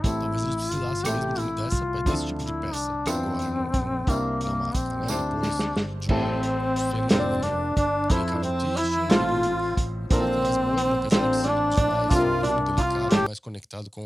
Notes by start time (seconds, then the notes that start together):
0.03 A1 A2 A3 C4 E4 G4 A4, kick, closed hi-hat, tambourine
0.38 closed hi-hat
0.71 G1 F4, closed hi-hat, tambourine
1.04 A1 A3 C4 E4 G4 A4, cross-stick, closed hi-hat, tambourine
1.38 E4, closed hi-hat, tambourine
1.72 C2 F4, kick, closed hi-hat
2.06 D2 D3 F3 C4 D4 E4 A4, kick, closed hi-hat, tambourine
2.40 E4, closed hi-hat
2.73 C2 D4, closed hi-hat, tambourine
3.06 E2 C4 D4 E4 F4 B4, cross-stick, closed hi-hat, tambourine
3.15 C5
3.39 cross-stick, closed hi-hat, tambourine
3.74 A#1, kick, closed hi-hat
4.07 C2 C3 A#3 C4 D4 E4 G4 A#4, kick, closed hi-hat, tambourine
4.41 A#3, closed hi-hat
4.75 A#1 C4, kick, closed hi-hat, tambourine
5.08 D2 C4 D4 E4 G4 C5, snare, tambourine
5.43 snare, tambourine
5.59 snare
5.76 G1, snare
6.09 A1 A2 A3 C4 E4 G4 A4, kick, crash
6.43 closed hi-hat
6.76 closed hi-hat
7.09 F1 A#3 C4 D4 F4 A#4 C5, snare, closed hi-hat
7.19 D5
7.42 D4, snare, closed hi-hat
7.76 G1 D4, kick, closed hi-hat
8.09 F2 F3 C4 E4 A4 C5, kick, closed hi-hat
8.34 D4
8.43 C4, closed hi-hat
8.77 E4, closed hi-hat
9.09 A1 A2 C4 D#4 F4 A4 C5, snare, closed hi-hat
9.43 closed hi-hat
9.77 A1, kick, closed hi-hat
10.10 A#1 A#2 C4 D4 F4 A4 A#4, kick, closed hi-hat
10.14 C4
10.45 closed hi-hat
10.77 C4, closed hi-hat
11.10 A1 C4 D4 F4 A4 C5, snare, closed hi-hat
11.15 C4
11.43 D4, snare, closed hi-hat
11.48 D4
11.77 A#1 D4, kick, closed hi-hat
11.82 D4
12.10 C2 C3 C4 D4 F4 G4 A4, kick, closed hi-hat
12.15 F4
12.19 A#4
12.43 D4, closed hi-hat
12.47 D4
12.78 F4, kick, closed hi-hat
12.82 F4
13.09 A1 A2 A3 C#4 E4 G4 A4, snare, closed hi-hat
13.16 G4